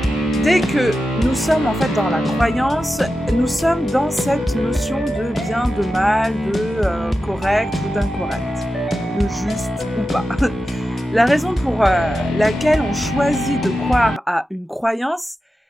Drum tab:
HH |x-x-x-x-x-x-x---|x-x-x-x-x-x-x-x-|x-x-x-x-x-x-x-x-|x-x-x-x-x-x-x-x-|
SD |----o-------o--o|----o-------o---|----o--o----o---|----o-------o---|
T1 |--------------o-|----------------|----------------|----------------|
BD |o-------o-------|o-----o-------o-|o-----o-------o-|o-----o-------o-|

HH |x-x-x-x-x-x-x-x-|x-x-x-x-x-x-x-x-|
SD |----o-------o---|----o-------o---|
T1 |----------------|----------------|
BD |------o-------o-|o-----o-------o-|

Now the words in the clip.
Dès que nous sommes en fait dans la croyance, nous sommes dans cette notion de bien, de mal, de euh, correct ou d'incorrect, de juste ou pas. la raison pour euh, laquelle on choisit de croire à une croyance,